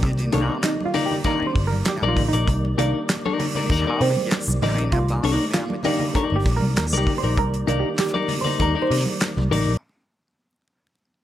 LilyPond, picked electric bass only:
\new Staff \with { instrumentName = "Picked electric bass" } { \clef bass \time 4/4 \key c \minor \tempo 4 = 98 c,8 c,16 r4. r16 g,,8 r16 bes,,16 a,,16 bes,,16 | c,8 c,16 r4 r16 ees,16 r16 c16 r8 c,16 a,,16 bes,,16 | c,8 c,16 r4. g,,16 bes,,16 c,16 ees,16 c,16 r16 bes,,16 | c,8 c,16 r4 r16 ees,16 r16 c16 r8 c,16 a,,16 bes,,16 | }